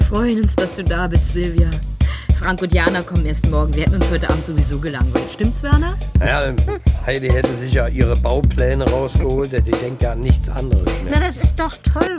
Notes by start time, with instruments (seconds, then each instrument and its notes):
0.01 808-style bass F#1, kick, closed hi-hat
0.15 closed hi-hat
0.29 closed hi-hat
0.44 kick
0.58 snare, closed hi-hat
0.72 closed hi-hat
0.86 808-style bass F#1, closed hi-hat
1.15 808-style bass G1, kick, closed hi-hat
1.29 closed hi-hat
1.44 closed hi-hat
1.58 808-style bass G1, kick
1.72 closed hi-hat
2.01 kick, closed hi-hat
2.29 808-style bass E1, kick, closed hi-hat
2.43 closed hi-hat
2.58 closed hi-hat
2.72 kick
2.87 snare, closed hi-hat
3.01 closed hi-hat
3.15 808-style bass A1, closed hi-hat
3.44 808-style bass B1, kick, closed hi-hat
3.73 closed hi-hat
3.87 808-style bass B1, kick
4.01 snare, closed hi-hat
4.15 closed hi-hat
4.29 kick, snare, closed hi-hat
4.58 808-style bass F#1, kick, closed hi-hat
4.72 closed hi-hat
4.87 closed hi-hat
5.01 kick
5.15 snare, closed hi-hat
5.30 closed hi-hat
5.44 808-style bass F#1, closed hi-hat
5.72 808-style bass G1, kick, closed hi-hat
6.01 closed hi-hat
6.15 808-style bass G1, kick
6.30 closed hi-hat
6.44 closed hi-hat
6.58 kick, closed hi-hat
6.87 808-style bass E1, kick, closed hi-hat
7.15 closed hi-hat
7.29 kick, cross-stick
7.44 snare, closed hi-hat
7.72 808-style bass A1, closed hi-hat
8.01 808-style bass B1, kick, closed hi-hat
8.15 closed hi-hat
8.30 closed hi-hat
8.44 808-style bass B1, kick
8.58 closed hi-hat
8.72 closed hi-hat
8.87 kick, snare, closed hi-hat
9.15 808-style bass F#1, kick, closed hi-hat
9.29 closed hi-hat
9.44 closed hi-hat
9.58 kick
9.73 snare, closed hi-hat
10.01 808-style bass F#1, closed hi-hat
10.29 808-style bass G1, kick, closed hi-hat
10.58 closed hi-hat
10.72 808-style bass G1, kick
10.87 snare, closed hi-hat
11.15 kick, closed hi-hat
11.44 808-style bass E1, kick, closed hi-hat
11.58 closed hi-hat
11.72 closed hi-hat
11.87 kick
12.01 snare, closed hi-hat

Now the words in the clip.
freuen uns, dass du da bist, Silvia. Frank und Jana kommen erst morgen. Wir hätten uns heute Abend sowieso gelangweilt. Stimmt's, Werner? Ja, Heidi hätte sich ja ihre Baupläne rausgeholt. Die denkt ja an nichts anderes Na, mehr. das ist doch toll,